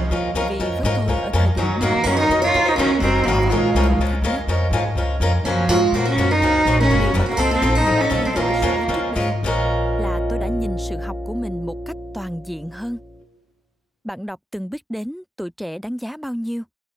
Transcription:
0.10 D#2 F3 G#3 C#4 F4 A#4
0.34 C#2 F3 G#3 C#4 F4 A#4
0.60 F2 F3 G#3 C#4 F4 A#4
0.83 G#2 F3 G#3 C#4 F4 A#4
1.08 C#2 F3 G#3 C#4 F4 A#4
1.21 muted upright bass stroke
1.33 F2 F3 G#3 C#4 F4 A#4
1.56 F#2 D#3 F#3 C#4 D#4 A#4
1.81 G#2 D#3 F#3 A#3 C#4 D#4 F#4 A#4
1.94 muted upright bass stroke
2.04 F#2 D#3 F#3 C#4 D#4 A#4
2.17 D#4 A#4
2.29 F2 D#3 F#3 C#4 D#4 A#4
2.42 F4 C#5
2.54 D#2 D#3 F#3 C#4 D#4 A#4
2.65 D#4 C5
2.76 C#2 D#3 F#3 C#4 D#4 A#4
3.00 F#1 D#3 F#3 C4 C#4 D#4 F#4 A#4
3.24 G#1 A#3 F#4
3.28 D#3 F#3 C#4 D#4 A#4
3.49 A#1 F3 G#3 C#4 F4 A#4
3.74 C2 F3 G#3 C#4 F4 A#4
3.99 C#2 F3 G#3 C#4 F4 A#4
4.22 D#2 F3 G#3 C#4 F4 A#4
4.47 F2 F3 G#3 C#4 F4 A#4
4.71 G#2 F3 G#3 C#4 F4 A#4
4.95 C#2 F3 G#3 C#4 F4 A#4
5.20 F2 F3 G#3 C#4 F4 A#4
5.44 F#2 C#3 F3 A#3 C#4 F#4
5.68 G#2 C#3 F3 G#3 A#3 C#4 F4 F#4
5.92 A#2 C#3 F3 A#3 C#4 F#4
5.96 F#4
6.05 C#4 A#4
6.16 F#2 C#3 F3 A#3 C#4 F#4
6.31 D#4 A#4
6.41 C#2 C#3 F3 A#3 C#4 F#4
6.65 A#1 C#3 F3 A#3 C#4 F#4
6.80 C#4 A#4
6.90 F#1 C#3 F3 A#3 C#4 F#4
7.13 F1 C#3 F3 A#3 C#4 F#4
7.26 A#3 F#4, muted upright bass stroke
7.37 C2 F3 C4 D#4 A4
7.51 C4 A4
7.62 A#1 F3 C4 D#4 A4
7.75 D#4 C5
7.86 A1 F3 C4 D#4 A4
8.00 C#4 A4
8.10 B1 F3 C4 D#4 A4
8.25 C4 A4, muted upright bass stroke
8.36 A#1 F3 G#3 A#3 C#4 F4 A#4
8.62 D#2 F3 G#3 C#4 F4 A#4
8.88 C#2 F3 G#3 C#4 F4 A#4
9.15 G#2 F3 G#3 C#4 F4 A#4
9.43 A#1 A#2 F3 G#3 C#4
9.47 F4 A#4

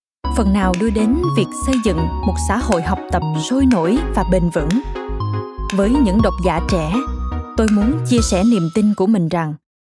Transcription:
0.24 C#2 B3 C#4 E4 B5
0.62 B1 B3 C#4 E4
0.74 finger snap
0.87 C#2
0.98 B3 C#4 E4
1.12 C#2
1.23 C#3 C#6
1.36 B3 C#4 D#4
1.62 C#2
1.73 finger snap
1.86 C#2 B3 C#4 D#4
1.98 D#2 C#4 D#4 F#4 A#5
2.11 C#2
2.23 D#2 G#5
2.60 C#2 C#4 D#4 F#4
2.72 F#5, finger snap
2.85 D#2
2.97 C#4 D#4 F#4
3.10 D#2
3.22 D#3 A#5
3.35 C#4 D#4 F#4
3.60 D#2
3.71 finger snap
3.84 C#4 D#4 F#4
3.96 G#1 C4 F#4 G#4
4.21 A#5
4.59 G#1 C4 F#4 G#4
4.71 finger snap
4.84 F#1
4.95 C4 F#4 G#4
5.09 G#1
5.20 G#2 C6
5.33 C4 F#4 G#4
5.58 G#1
5.70 finger snap
5.83 G#1 C4 F#4 A#4
5.94 B1 B3 D#4 A#4 A#5
6.07 A#1
6.19 B1 C#6, kick
6.44 B5
6.57 B1 B3 D#4 A#4
6.69 C#6, finger snap, kick
6.82 A#1
6.94 B3 D#4 A#4 D#6
7.07 B1
7.18 B1
7.31 D#2 B3 D#4 A#4
7.56 C#2
7.68 B1, finger snap
7.81 B1 B3 D#4 A#4
7.93 B2
8.18 C#2 C#4 E4 B4 E6, kick, crash

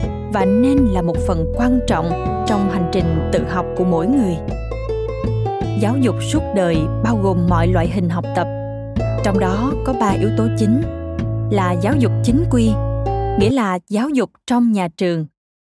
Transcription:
0.03 E1 E3 G#4
0.40 B4
0.77 E1
1.14 E1 B3
1.54 D4
1.88 B1 D4
2.10 F#4
2.26 E1 E3 A3
2.46 B3 E4
2.65 B3
3.00 E1 E4
3.37 E1 E3
3.76 F#3
4.12 G#3
4.48 A1 A2 E5
4.71 C5
4.89 A4
5.08 C5
5.24 A1 A4
5.45 G4
5.61 A1 E3 E4
6.01 C#4
6.35 E2 C#4
6.73 A1 A2 C#4
7.12 C#4
7.48 A1
7.84 A1 E3
8.23 C#4
8.96 A1 A2 E5
9.18 C5
9.35 A4
9.54 C5
9.70 A1 A4
9.93 G4
10.09 A1 E3 E4
10.82 E2 C#4
11.19 A1 A2
11.58 C#4
11.92 A1 E4
12.28 A1 E3
12.66 C#4
13.06 G4
13.40 A1 A2 A4

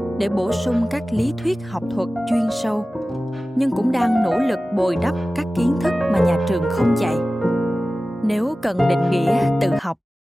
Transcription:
Already playing: F2 F3 A#3 C4 F#4 A#4
0.31 C#5
0.49 F2 A4 D#5
1.16 A#2
1.82 A#3 C#4
2.16 F5
2.32 D#5
2.48 C#5
2.93 D#4 C5
3.09 C3
3.71 F#3 C4 D#4
4.01 F#5
4.15 F5
4.31 D#5
4.79 F4 C#5
4.95 F2
5.56 F3 A#3 C#4
5.84 D#5
6.01 C#5
6.16 F2 A4 C5
6.63 A#4
6.78 A#2 C#4 G#4
7.09 C5
7.41 F3 A#3 C#4 A#4
8.79 C#3 G#4 A#4 F5
9.10 G#3
9.27 G#4 A#4 F5
9.42 C#3
9.72 G#3 D#5

